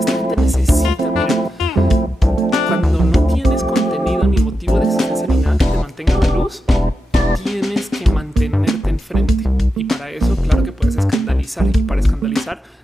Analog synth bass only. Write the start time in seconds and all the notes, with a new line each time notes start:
0.37 C2
0.54 C2
0.69 D2
1.15 F2
1.61 F2
1.77 F2
2.07 C2
2.22 C2
2.83 D2
2.99 C2
3.14 D2
3.61 C2
4.06 C2
4.22 C2
4.53 A1
4.67 A1
5.29 C2
5.46 D2
5.60 E1
6.07 E1
6.22 E1
6.69 E1
7.14 E1
8.06 G1
8.37 G2
8.53 G2
8.84 G1
9.14 A#1
9.28 C2
9.45 C2
10.22 A#1
10.37 F1
10.51 G1
10.82 G2
10.98 G2
11.29 C2
11.59 A#1
11.74 G1
11.90 G1